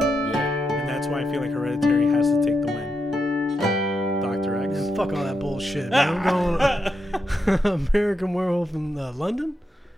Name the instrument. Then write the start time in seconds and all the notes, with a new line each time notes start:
steel-string acoustic guitar
Already playing: A3 C#4 A4
0.01 D5
0.34 D3 F#4 A4
0.69 A4
1.82 D4
2.67 F#4
3.13 A4
3.59 G2 G3 B4
3.64 G5